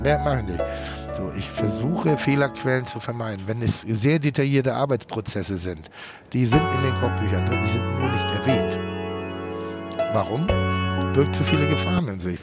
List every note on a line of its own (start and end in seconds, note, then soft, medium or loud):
0.00 2.54 C#2 medium
0.00 2.54 C#3 medium
0.00 0.56 A3 soft
0.00 0.56 C#4 soft
0.00 0.56 E4 soft
0.00 0.56 C#5 soft
0.00 0.59 E5 medium
0.00 0.09 F#5 medium
0.09 0.60 F#5 medium
0.59 2.54 C#5 medium
0.59 1.10 E5 medium
1.08 1.55 D5 medium
1.57 2.54 A3 soft
1.57 2.55 E4 soft
1.57 2.09 E5 medium
2.08 6.01 D5 medium
2.08 6.00 G#5 medium
6.52 10.45 F#2 medium
6.52 10.45 E3 medium
6.52 8.49 F#3 medium
6.52 11.98 A3 medium
6.52 10.45 C#4 medium
6.52 7.51 F#4 medium
6.52 11.98 F#4 medium
6.52 8.48 A4 medium
6.52 7.97 F#5 medium
7.03 8.01 C#4 soft
7.52 9.46 E4 medium
7.52 8.00 A4 medium
8.00 9.96 C#4 soft
8.00 10.44 G#4 medium
8.48 10.45 F#3 medium
8.48 10.45 A4 medium
8.48 9.45 E5 loud
9.99 10.45 E5 medium
10.48 11.98 F#2 medium
10.48 11.98 F#3 medium
10.48 11.50 F#4 medium
10.48 11.98 A4 medium
10.48 11.93 C#5 medium
10.98 11.98 C#4 soft
11.47 11.98 F#4 medium
11.47 11.98 A4 medium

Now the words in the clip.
Mehr mache ich nicht. So, ich versuche Fehlerquellen zu vermeiden. Wenn es sehr detaillierte Arbeitsprozesse sind, die sind in den Kochbüchern drin, die sind nur nicht erwähnt. Warum? Birgt zu viele Gefahren in sich.